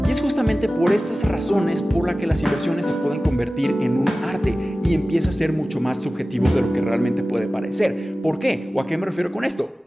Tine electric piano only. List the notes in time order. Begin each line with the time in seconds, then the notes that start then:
0.04 B3 D4 E4 D5
0.69 B3 B4
1.24 A3 B3 D4 E4 A4
1.49 G3 G4
2.44 D4 D5
2.83 B3 B4
3.64 G3 A3 D4 F#4 A4
4.43 G3 G4
4.85 G3 D4 F#4
6.38 G3 D4
6.45 E4 F#4
6.52 B4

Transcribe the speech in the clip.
Y es justamente por estas razones por la que las inversiones se pueden convertir en un arte y empieza a ser mucho más subjetivo de lo que realmente puede parecer. ¿Por qué? ¿O a qué me refiero con esto?